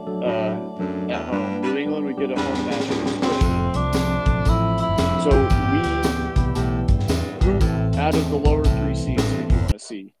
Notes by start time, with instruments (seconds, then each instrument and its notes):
Already playing: tonewheel organ F#3 A3 D4
0.07 tine electric piano F#3 D4 A4
0.26 baritone saxophone A2, tine electric piano F#3 D4 E4
0.79 baritone saxophone F#2, tine electric piano F#3 D4 A4
1.12 baritone saxophone E2
1.31 baritone saxophone G2, tonewheel organ G3 B3, tine electric piano G3 D4 B4
1.63 horn section G3 D4 B4
1.85 tine electric piano G3 D4 B4
2.17 tine electric piano G3 D4 G4
2.35 baritone saxophone E2, horn section G3 D4 B4, tine electric piano G3 D4 B4, snare
2.54 snare
2.71 snare
2.80 snare
2.88 baritone saxophone D2, tine electric piano G3 D4 B4, snare
3.06 snare
3.22 baritone saxophone D2, tenor saxophone C4, glockenspiel C6, snare
3.31 snare
3.40 fingered electric bass F1, baritone saxophone F2, tine electric piano F3 C4 A4, tonewheel organ F3 A3 C4, kick, closed hi-hat, tambourine
3.74 fingered electric bass C2, tenor saxophone D4, glockenspiel D6, closed hi-hat
3.93 tine electric piano F3 C4 A4, snare, closed hi-hat, tambourine
4.25 fingered electric bass B1, tine electric piano F3 C4 A4, kick, closed hi-hat
4.45 fingered electric bass A1, baritone saxophone A2, tine electric piano F3 C4 A4, kick, closed hi-hat, tambourine
4.49 tenor saxophone E4, glockenspiel E6
4.78 tenor saxophone E4, glockenspiel E6, closed hi-hat
4.89 fingered electric bass G1
4.97 fingered electric bass F1, baritone saxophone G2, tine electric piano F3 C4 A4, snare, closed hi-hat, tambourine
5.30 fingered electric bass F1, baritone saxophone F2, tenor saxophone G4, glockenspiel G6, kick, closed hi-hat
5.42 fingered electric bass F#1
5.50 fingered electric bass G1, baritone saxophone E2, tine electric piano E3 B3 G4, tonewheel organ E3 G3 B3, kick, closed hi-hat, tambourine
5.84 fingered electric bass D2, snare, closed hi-hat
6.03 tine electric piano E3 B3 G4, snare, closed hi-hat, tambourine
6.36 fingered electric bass C2, tine electric piano E3 B3 G4 B5, kick, closed hi-hat
6.55 fingered electric bass B1, baritone saxophone A2, tine electric piano E3 B3 G4 A5, closed hi-hat, tambourine
6.88 fingered electric bass G2, tine electric piano G5, kick, closed hi-hat
6.99 snare
7.08 fingered electric bass E2, baritone saxophone G2, tine electric piano E5, snare, closed hi-hat, tambourine
7.40 fingered electric bass G1, baritone saxophone E2, tine electric piano G4 B4 G5, kick, closed hi-hat
7.51 fingered electric bass G#1, tine electric piano E4 G4
7.60 fingered electric bass A1, baritone saxophone A2, tine electric piano E3 C4 A4, tonewheel organ A3 C4, kick, closed hi-hat, tambourine
7.93 fingered electric bass E2, closed hi-hat
8.11 tine electric piano E3 C4 A4, snare, closed hi-hat, tambourine
8.45 fingered electric bass D2, tine electric piano E3 C4 A4, kick, closed hi-hat
8.64 fingered electric bass C2, baritone saxophone A2, tine electric piano E3 C4 A4, kick, closed hi-hat, tambourine
8.97 closed hi-hat
9.07 fingered electric bass B1
9.16 fingered electric bass A1, baritone saxophone G2, tine electric piano E3 C4 A4, snare, closed hi-hat, tambourine
9.49 fingered electric bass F1, baritone saxophone E2, kick, open hi-hat
9.59 fingered electric bass F#1
9.68 baritone saxophone G2, tambourine